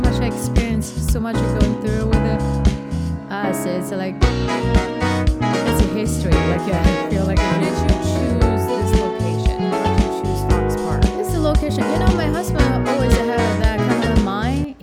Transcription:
<<
  \new Staff \with { instrumentName = "Horn section" } { \time 4/4 \key b \major \tempo 4 = 115 r1 | r1 | <dis b fis'>16 r16 <gis e' gis'>16 r16 <fis dis' ais'>16 r16 <dis b fis'>8 r16 <gis e' gis'>16 <fis dis' ais'>16 r4 r16 | <cis' ais' cis''>8 r16 <gis e' b'>16 <cis' ais' cis''>8 r8 <gis e' b'>8 r4. |
r1 | r1 | <dis b fis'>16 r16 <gis e' gis'>16 r16 <fis dis' ais'>16 r16 <dis b fis'>8 r16 <gis e' gis'>16 <fis dis' ais'>16 r4 r16 | }
  \new Staff \with { instrumentName = "String section" } { \time 4/4 \key b \major r1 | r1 | r8 <b b'>16 <ais ais'>8. r8. <gis gis'>16 r16 <ais ais'>16 r4 | r1 |
r8 <b b'>16 <a a'>8. r8. <gis gis'>16 r16 <a a'>16 r4 | r1 | r8 <b b'>16 <ais ais'>8. r8. <gis gis'>16 r16 <ais ais'>16 r4 | }
  \new Staff \with { instrumentName = "Grand piano" } { \time 4/4 \key b \major << { r1 | r1 | r1 | r2. <fis' dis''>8 <e' cis''>16 <dis' b'>16~ |
<dis' b'>16 r2. r8. | r1 | r1 | } \\ { <b, gis cis' dis' b'>4. r4 <b, gis cis' dis' b'>4 r8 | <cis gis dis' e' b'>4. r4 <cis gis dis' e' cis''>4 r8 | <b, fis cis' dis' ais'>4. r4 <b, fis cis' dis' ais'>4 r8 | <e b dis' fis' gis'>4. r4 <e b dis' fis' g' gis'>4 r8 |
<fis cis' e' fis' a'>4. r4 <fis cis' e' gis' a'>4 r8 | <gis dis' fis' ais' b'>4. r4 <gis dis' fis' ais' b'>4 r8 | <b, b dis' ais' cis''>4. r4 <b, b dis' ais' cis''>4 r8 | } >> }
  \new Staff \with { instrumentName = "French horn section" } { \clef bass \time 4/4 \key b \major << { r1 | r1 | dis'1 | e1 |
fis'1~ | fis'1 | dis'1 | } \\ { r1 | r1 | <b, ais>1 | <gis dis'>1 |
<e a>1 | <b, gis>1~ | <b, gis>1 | } >> }
  \new Staff \with { instrumentName = "Fingered electric bass" } { \clef bass \time 4/4 \key b \major b,,8 r16 b,16 r16 dis,16 r16 dis,8 r16 b,,8 b,16 r16 b,,16 c,16 | cis,8 cis,8. r16 e,8 r2 | b,,8 r16 b,,16 r8 fis,8 r16 b,16 r16 dis,16 r8 dis,8 | e,8 r16 e,16 r8 e,8 r16 e16 r16 e,16 r16 fis,16 e,16 eis,16 |
fis,8 r16 fis,16 r8 a,8 r16 fis16 r16 fis,16 r8 g,,8 | gis,,8 r16 gis,,16 r8 gis,,8 r16 gis,16 r16 gis,,16 gis,16 gis,,16 r16 ais,,16 | b,,8 r16 b,,16 r8 fis,8 r16 b,16 r16 dis,16 r8 dis,8 | }
  \new DrumStaff \with { instrumentName = "Drums" } \drummode { \time 4/4 <hh bd>8 hho16 hh16 <hh bd sn>8 hho16 hh16 <hh bd>8 hho16 hh16 <hh bd sn>8 hho16 hh16 | <hh bd>8 hho16 hh16 <hh bd sn>8 hho16 hh16 r4 r4 | <cymc bd>8 hho16 hh16 <hh bd sn>8 hho16 hh16 <hh bd>8 hho16 hh16 <hh bd sn>8 hho16 hh16 | <hh bd>8 hho16 hh16 <hh bd sn>8 hho16 hh16 <hh bd>8 hho16 hh16 <hh bd sn>8 hho16 hh16 |
<hh bd>8 hho16 hh16 <hh bd sn>8 hho16 hh16 <hh bd>8 hho16 hh16 <hh bd sn>8 hho16 hh16 | <hh bd>8 hho16 hh16 <hh bd sn>8 hho16 hh16 <hh bd>8 hho16 hh16 <hh bd sn>8 hho16 hh16 | <hh bd>8 hho16 hh16 <hh bd sn>8 hho16 hh16 <hh bd>8 hho16 hh16 <hh bd sn>8 hho16 hh16 | }
>>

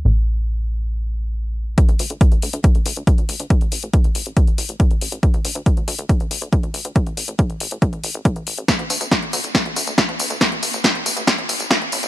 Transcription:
<<
  \new Staff \with { instrumentName = "Analog synth bass" } { \clef bass \time 4/4 \key a \phrygian \tempo 4 = 139 a,,1 | r16 d,16 d,16 d,16 r16 d,16 d,16 d,16 r16 d,16 d,16 d,16 r16 d,16 d,16 d,16 | r16 a,,16 a,,16 a,,16 r16 a,,16 a,,16 a,,16 r16 a,,16 a,,16 a,,16 r16 a,,16 a,,16 a,,16 | r16 d,16 d,16 d,16 r16 d,16 d,16 d,16 r16 d,16 d,16 d,16 r16 d,16 d,16 d,16 |
r16 a,,16 a,,16 a,,16 r16 a,,16 a,,16 a,,16 r16 a,,16 a,,16 a,,16 r16 a,,16 a,,16 a,,16 | r16 d,16 d,16 d,16 r16 d,16 d,16 d,16 r16 d,16 d,16 d,16 r16 d,16 d,16 d,16 | r16 a,,16 a,,16 a,,16 r16 a,,16 a,,16 a,,16 r16 a,,16 a,,16 a,,16 r16 a,,16 a,,16 a,,16 | }
  \new DrumStaff \with { instrumentName = "Drums" } \drummode { \time 4/4 r4 r4 r4 r4 | <hh bd>16 hh16 hho16 hh16 <hh bd>16 hh16 hho16 hh16 <hh bd>16 hh16 hho16 hh16 <hh bd>16 hh16 hho16 hh16 | <hh bd>16 hh16 hho16 hh16 <hh bd>16 hh16 hho16 hh16 <hh bd>16 hh16 hho16 hh16 <hh bd>16 hh16 hho16 hh16 | <hh bd>16 hh16 hho16 hh16 <hh bd>16 hh16 hho16 hh16 <hh bd>16 hh16 hho16 hh16 <hh bd>16 hh16 hho16 hh16 |
<hh bd>16 hh16 hho16 hh16 <hh bd>16 hh16 hho16 hh16 <hh bd>16 hh16 hho16 hh16 <hh bd>16 hh16 hho16 hh16 | <hh bd sn tamb>16 hh16 <hho tamb>16 <hh tamb>16 <hh bd sn tamb>16 hh16 <hho tamb>16 <hh tamb>16 <hh bd sn tamb>16 hh16 <hho tamb>16 <hh tamb>16 <hh bd sn tamb>16 hh16 <hho tamb>16 <hh tamb>16 | <hh bd sn tamb>16 hh16 <hho tamb>16 <hh tamb>16 <hh bd sn>16 hh16 <hho tamb>16 <hh tamb>16 <hh bd sn tamb>16 hh16 <hho tamb>16 <hh tamb>16 <hh bd sn tamb>16 hh16 <hho tamb>16 <hh tamb>16 | }
>>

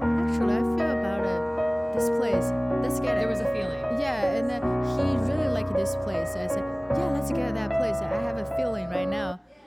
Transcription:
<<
  \new Staff \with { instrumentName = "Grand piano" } { \time 6/8 \key b \major \tempo 4. = 52 << { r4 dis''4 r4 | r4 dis''4 r4 | r2. | r4 e''4 r4 | } \\ { ais'8 fis'4 ais'8 dis''8 ais'8 | cis''8 fis'4 cis''8 dis''8 cis''8 | fis'8 cis''8 dis''8 cis''8 dis''8 cis''8 | cis''8 e'4 cis''8 e''8 cis''8 | } >> }
  \new Staff \with { instrumentName = "Grand piano" } { \time 6/8 \key b \major dis,8 ais4 r4 ais8 | b,,8 cis'4 r4 cis'8 | b,,8 fis,4 r4 cis'8 | cis,8 cis'4 r4 cis'8 | }
>>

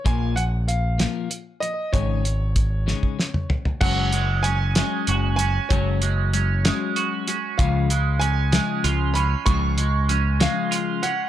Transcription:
<<
  \new Staff \with { instrumentName = "Upright piano" } { \time 6/8 \key ges \lydian \tempo 4. = 64 aes''8 ges''8 f''4 r8 ees''8 | des''2~ des''8 r8 | ges''4 aes''4. aes''8 | des''2 r4 |
f''4 aes''4. ces'''8 | des'''4. f''4 ges''8 | }
  \new Staff \with { instrumentName = "Overdriven electric guitar" } { \time 6/8 \key ges \lydian r2. | r2. | ges8 aes8 des'8 aes8 ges'8 des'8 | ges8 aes8 des'8 aes8 ges'8 des'8 |
des8 aes8 des'8 aes8 f'8 des'8 | des8 aes8 des'8 aes8 f'8 des'8 | }
  \new Staff \with { instrumentName = "Clean electric guitar" } { \clef bass \time 6/8 \key ges \lydian <bes, f bes>8 f8 r8 <bes, f bes>8 <bes, f>8 <bes, f>8 | <aes, des aes>8 <aes, des>8 r8 <aes, des aes>8 <aes, des>8 <aes, des>8 | <ges aes des'>8 <ges aes>8 <ges aes>8 <ges aes des'>4 <ges aes>8 | <ges aes des'>8 <ges aes>8 <ges aes>8 <ges aes des'>4 <ges aes>8 |
<des f aes>8 <des f>8 <des f>8 <des f aes>4 <des f>8 | <des f aes>8 <des f>8 <des f>8 <des f aes>4 <des f>8 | }
  \new Staff \with { instrumentName = "Picked electric bass" } { \clef bass \time 6/8 \key ges \lydian bes,,2 r4 | aes,,2 r4 | ges,,2 ges,,4 | ges,,2 r4 |
des,2 des,4 | des,2 r4 | }
  \new DrumStaff \with { instrumentName = "Drums" } \drummode { \time 6/8 <hh bd>8 hh8 hh8 <hh sn>8 hh8 hh8 | <hh bd>8 hh8 <hh bd>8 sn16 bd16 sn16 toml16 tomfh16 tomfh16 | <cymc bd>8 hh8 hh8 <hh sn>8 hh8 hh8 | <hh bd>8 hh8 hh8 <hh sn>8 hh8 hh8 |
<hh bd>8 hh8 hh8 <hh sn>8 hh8 hh8 | <hh bd>8 hh8 hh8 <hh sn>8 hh8 hh8 | }
>>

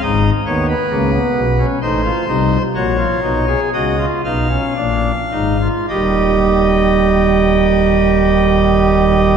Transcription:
<<
  \new Staff \with { instrumentName = "Pipe organ" } { \time 3/4 \key aes \dorian \tempo 4 = 58 << { ees''8 des''16 ces''4~ ces''16 c''4 | des''4 ees''8 f''4. | <ees g ees''>2. | } \\ { ees'8 ces'8 bes16 ces'8 des'16 ees'16 f'16 ees'8 | ges'16 f'16 ees'16 aes'16 ges'16 f'16 ees'16 des'16 d'8 ees'16 f'16 | g'2. | } >> }
  \new Staff \with { instrumentName = "Pipe organ" } { \clef bass \time 3/4 \key aes \dorian <aes,, aes,>8 <ees, ees>8 <des, des>8 <ces, ces>8 <a,, a,>8 <c, c>8 | <bes,, bes,>8 <ces, ces>8 <des, des>8 <ces, ces>8 <bes,, bes,>8 <aes,, aes,>8 | <ees,, ees,>2. | }
>>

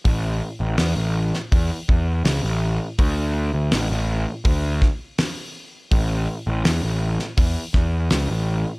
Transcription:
<<
  \new Staff \with { instrumentName = "Picked electric bass" } { \clef bass \time 4/4 \key a \major \tempo 4 = 82 a,,8 r16 a,,16 e,16 a,,8 r16 e,16 r16 e,8 cis,16 a,,8 r16 | d,8. d,16 a,,16 a,,8 r16 d,8 r4. | a,,8 r16 a,,16 e,16 a,,8 r16 e,16 r16 e,8 cis,16 a,,8 r16 | }
  \new DrumStaff \with { instrumentName = "Drums" } \drummode { \time 4/4 <hho bd>4 <hho sn>8. sn16 <hho bd>8 bd8 <hho sn>4 | <hho bd>4 <hho sn>4 <hho bd>8 <bd sn>8 <hho sn>4 | <hho bd>4 <hho sn>8. sn16 <hho bd>8 <bd sn>8 <hho sn>4 | }
>>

